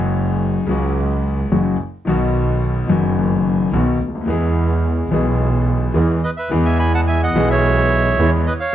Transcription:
Already playing: F#1 F#2 C#3 F#3 G#3 F#4
0.67 C#2 C#3 F#3 G#3
0.71 F#4
1.51 F#1 F#2 C#3 F#3 G#3 F#4
2.05 B1 B2 D#3 F#3 B3
2.09 F#4
2.88 F#1 F#2 D#3 F#3 B3
2.92 F#4
3.73 B1 B2 D#3 F#3 B3 F#4
4.01 D2
4.08 C#2
4.15 D2
4.21 D#2
4.26 E2 E3 G#3 B3
4.30 G#4
5.10 B1 B2 E3 G#3 B3
5.14 G#4
5.94 E2 E3 G#3 B3 G#4
6.24 B4 D#5
6.37 B4 E5
6.50 E2 E3 G#3 B3 G#4
6.65 E5 G#5
6.79 G#5 B5
6.95 F#5 A5
7.07 E5 G#5
7.23 D#5 F#5
7.34 B1 B2 E3 G#3 B3
7.38 G#4
7.50 C#5 E5
8.19 E2 E3 G#3 B3 G#4
8.47 B4 D#5
8.60 C#5 F5

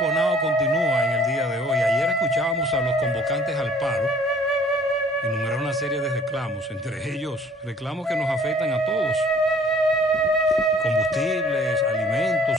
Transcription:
Already playing: D#5
0.65 E5
1.68 E5
2.68 D#5
3.03 C#5
8.04 E5
8.38 D#5
11.13 C#5
11.94 E5

